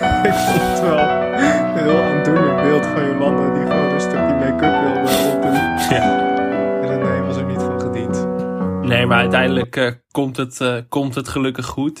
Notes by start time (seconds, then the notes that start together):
0.03 B1 F#5
0.25 E5
0.36 F#5
0.47 F#3 B3 F#4 G5
0.61 F#5
0.73 E5
0.86 G5
0.98 F#3 B3 F#4 F#5
1.09 E5
1.21 D5
1.33 F#5
1.43 B1 E5
1.89 F#3 B3 F#4 D5
2.25 B4
2.36 F#3 B3 F#4 C#5
2.48 E5
2.58 D5
2.82 B1
3.26 F#3 B3 F#4
3.66 E5
3.71 F#3 B3 F#4 D5
4.16 E2 E5
4.63 G3 B3 C#4 F#5
4.74 A5
4.86 G5
4.96 F#5
5.08 G3 B3 C#4 E5
5.43 F#5
5.55 E2 G5
5.77 F#5
5.89 E5
6.02 G3 B3 C#4 F#5
6.38 D5
6.52 G3 B3 C#4 E5
6.89 D5
7.02 F#2 C#5
7.55 F#3 B3 F#4
8.09 F#3 B3 F#4
8.60 F#2
9.10 F#3 A#3 F#4
9.60 F#3 A#3 F#4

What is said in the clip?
ik vond het wel een heel aandoenlijk beeld van Jolanda... die gewoon rustig die make-up wilde opdoen. Ja. René was er niet van gediend. Nee, maar uiteindelijk eh, komt, het, eh, komt het gelukkig goed.